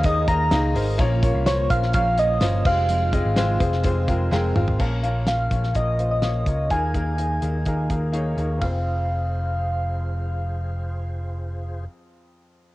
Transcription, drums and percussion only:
0.03 kick loud
0.03 closed hi-hat medium
0.28 kick medium
0.28 closed hi-hat medium
0.51 snare loud
0.51 closed hi-hat medium
0.76 open hi-hat medium
0.99 kick loud
0.99 closed hi-hat medium
1.23 kick medium
1.23 closed hi-hat medium
1.46 snare loud
1.46 closed hi-hat loud
1.70 kick loud
1.70 closed hi-hat medium
1.83 snare soft
1.93 kick medium
1.93 closed hi-hat medium
2.18 closed hi-hat medium
2.41 snare loud
2.41 closed hi-hat medium
2.65 kick loud
2.65 crash medium
2.89 closed hi-hat medium
3.13 kick loud
3.13 closed hi-hat medium
3.36 snare loud
3.36 closed hi-hat loud
3.60 kick medium
3.60 closed hi-hat medium
3.72 snare soft
3.84 kick loud
3.84 closed hi-hat medium
4.08 kick medium
4.08 closed hi-hat medium
4.32 snare medium
4.56 mid tom loud
4.68 floor tom loud
4.80 kick medium
4.80 crash medium
5.04 closed hi-hat medium
5.27 snare medium
5.27 closed hi-hat medium
5.51 kick medium
5.51 closed hi-hat medium
5.63 snare soft
5.75 kick medium
5.75 closed hi-hat medium
5.99 closed hi-hat medium
6.22 snare medium
6.22 closed hi-hat medium
6.46 kick medium
6.46 closed hi-hat medium
6.70 kick medium
6.70 closed hi-hat medium
6.94 kick medium
6.94 closed hi-hat soft
7.18 closed hi-hat medium
7.42 closed hi-hat medium
7.65 kick medium
7.65 closed hi-hat medium
7.90 kick medium
7.90 closed hi-hat medium
8.14 closed hi-hat medium
8.38 closed hi-hat medium
8.61 kick medium
8.61 ride medium

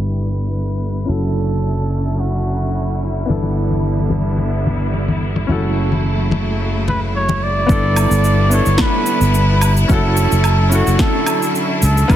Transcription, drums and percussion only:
3.30 high conga medium
3.43 muted conga medium
3.71 high conga medium
3.99 muted conga soft
4.10 high conga medium
4.38 muted conga medium
4.66 high conga medium
4.66 low conga medium
4.94 muted conga soft
5.08 high conga medium
5.36 muted conga medium
5.50 high conga medium
5.92 muted conga soft
5.92 high conga soft
6.31 muted conga medium
6.31 high conga medium
6.88 muted conga soft
6.88 high conga medium
6.88 low conga medium
7.29 muted conga medium
7.29 high conga medium
7.69 kick loud
7.69 cabasa soft
7.96 cabasa medium
7.96 low woodblock medium
8.11 cabasa soft
8.24 cabasa soft
8.52 cabasa medium
8.66 cabasa soft
8.78 kick loud
8.78 snare medium
8.78 cabasa soft
8.78 low woodblock medium
9.06 cabasa medium
9.21 cabasa soft
9.34 cabasa soft
9.61 cabasa medium
9.61 low woodblock medium
9.77 cabasa soft
9.89 kick loud
9.89 cabasa soft
10.17 cabasa medium
10.32 cabasa soft
10.44 cabasa soft
10.44 low woodblock medium
10.72 cabasa medium
10.87 cabasa soft
10.99 kick loud
10.99 snare medium
10.99 cabasa soft
11.26 cabasa medium
11.26 low woodblock medium
11.42 cabasa soft
11.55 cabasa soft
11.82 cabasa medium
11.97 cabasa soft
12.10 kick loud
12.10 cabasa soft
12.10 low woodblock medium

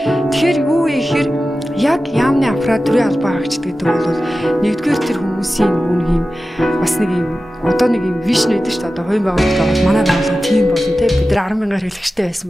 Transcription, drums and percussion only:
9.38 closed hi-hat medium
9.38 crash medium
9.75 closed hi-hat medium
10.06 cross-stick loud
10.06 closed hi-hat medium
10.44 closed hi-hat medium
10.76 closed hi-hat medium
11.09 closed hi-hat medium

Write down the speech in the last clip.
тэгэхээр юу вэ гэхээр яг яамны аппарат төрийн албаа хаагчд гэдэг бол нэгдүгээр тэр хүмүүсийн нөгөө нэг юм бас нэг юм одоо нэг юм вишн байдаг шүү дээ. Одоо хувийн байгууллагатай бол манай байгууллага тийм болно те бид нар 10 мянгаар хэрэглэгчтэй байсан